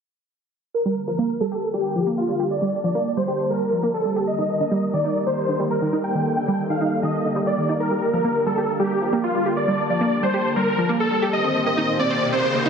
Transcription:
0.74 D3 G3 A#3 G4 A#4
0.85 G3
1.07 F3 A#4
1.19 A#3
1.40 G3 A4
1.52 G4
1.74 G3 G4
1.96 F3
2.07 A#3
2.18 F4
2.29 G3
2.40 G4
2.51 D5 A5
2.62 G3
2.84 F3 D5
2.95 A#3
3.17 G3 C5
3.28 G4
3.50 G3 A#4
3.72 F3
3.83 A#3
3.94 A4
4.05 G3
4.16 G4
4.27 D#3 A#4 D#5
4.38 D#3
4.60 D3 D#5
4.71 G3
4.93 D#3 D5
5.05 D#4
5.26 D#3 C5
5.49 D3
5.60 G3
5.71 A#4
5.82 D#3
5.93 D#4
6.04 A4 G5
6.15 D#3
6.37 D3 G5
6.48 G3
6.70 D#3 F5
6.81 D#4
7.03 D#3 D#5
7.25 D3
7.36 G3
7.47 D5
7.58 D#3
7.69 D#4
7.80 D3 A#4
7.91 G3
8.13 F3 A#4
8.24 A#3
8.46 G3 A4
8.58 G4
8.79 G3 G4
9.02 F3
9.13 A#3
9.24 F4
9.35 G3
9.46 G4
9.57 D5 A5
9.68 G3
9.90 F3 D5
10.01 A#3
10.23 G3 C5
10.34 G4
10.56 G3 A#4
10.78 F3
10.89 A#3
11.00 A4
11.11 G3
11.22 G4
11.33 D#3 A#3 C4 G4 C5 D#5, riser
11.44 C4
11.66 A#3 D#5
11.77 D#4
11.99 C4 D5
12.10 C5
12.32 C4 C5
12.55 A#3
12.66 D#4

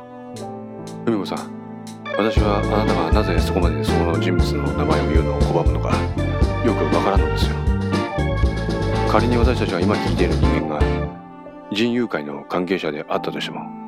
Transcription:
0.36 closed hi-hat
0.87 closed hi-hat
1.37 closed hi-hat
1.87 closed hi-hat
2.06 D5
2.14 C#5
2.36 A1 C#3 G3 A3 C#4 E4 A4 A5, kick, snare, closed hi-hat
2.62 G3 C#4 E4 A4, closed hi-hat
2.87 C#4 G4 A4, snare, closed hi-hat
3.08 G1 G#4, kick
3.13 A4, closed hi-hat
3.25 A1
3.38 E2, kick, snare, closed hi-hat
3.62 A2 A4, kick, closed hi-hat
3.87 E2 C#4 G4 A4, snare, closed hi-hat
4.13 A2 G3 C#4 E4 F4 A4, closed hi-hat
4.38 D2 F3 C4 D4 A4 C5 C6, kick, snare, closed hi-hat
4.65 F3 C4 D4 A4, closed hi-hat
4.76 E2
4.89 D2 C4 F4 A4, snare, closed hi-hat
5.15 D2, kick, closed hi-hat
5.40 D3, kick, snare, closed hi-hat
5.66 A1, kick, closed hi-hat
5.90 F1 C4 F4 A4 C5, snare, closed hi-hat
5.99 D4 D5
6.06 E4 E5
6.14 F#1 F3 C4 D4 E4 F4 D5 F5, closed hi-hat
6.23 G4 G5
6.31 A4 A5
6.39 G1 D3 F3 A#3 D4 G4 A#4 A#5, kick, snare, closed hi-hat
6.67 F3 A#3 D4 G4, closed hi-hat
6.91 D4 F4 A#4, snare, closed hi-hat
7.16 F1 A#4, kick, closed hi-hat
7.29 G1
7.42 D2, kick, snare, closed hi-hat
7.66 G2 A#4, kick, closed hi-hat
7.80 snare
7.92 D4 F4 A#4 D5, snare, closed hi-hat
8.18 D2 F3 A#3 D4 G4 C#5, closed hi-hat
8.30 G#1
8.42 A1 E3 A3 C#4 G4 A4 A5, kick, snare
8.55 snare
8.68 E3 A3 C#4 G4, snare
8.80 G1, snare
8.92 A1 C#4 G4 A4, snare
9.05 snare
9.18 G1, snare
9.30 snare
9.43 G1, kick, snare
9.55 snare
9.67 snare
9.81 G2, snare
9.93 C#4 G4 A4, snare
10.05 A1, snare
10.17 C2 E3 A3 C#4 G4, snare
10.30 C#2, snare
10.43 D2 F3 C4 D4 F4 A4 D5 A5, kick, snare
10.80 D2 F3 C4 D4 F4 A4 D5 A5, kick, crash

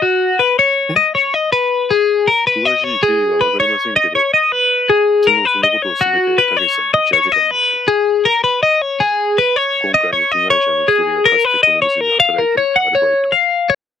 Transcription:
0.02 F#4
0.39 B4
0.59 C#5
0.96 D#5
1.15 C#5
1.34 D#5
1.52 B4
1.91 G#4
2.28 A#4
2.47 B4
2.65 D#5
2.84 C#5
3.03 G#4
3.41 B4
3.60 C#5
3.96 D#5
4.15 C#5
4.34 D#5
4.52 B4
4.90 G#4
5.27 A#4
5.45 B4
5.63 D#5
5.82 C#5
6.01 F#4
6.38 B4
6.57 C#5
6.94 D#5
7.13 C#5
7.32 D#5
7.51 B4
7.88 G#4
8.25 A#4
8.44 B4
8.63 D#5
8.82 C#5
9.00 G#4
9.38 B4
9.56 C#5
9.94 D#5
10.13 C#5
10.32 D#5
10.50 C#5
10.88 G#4
11.26 A#4
11.45 B4
11.63 D#5
11.82 C#5
12.01 A#4
12.20 F5
12.38 A#4
12.57 C#5
12.76 F#5
12.95 C#5
13.32 F5
13.70 C#5

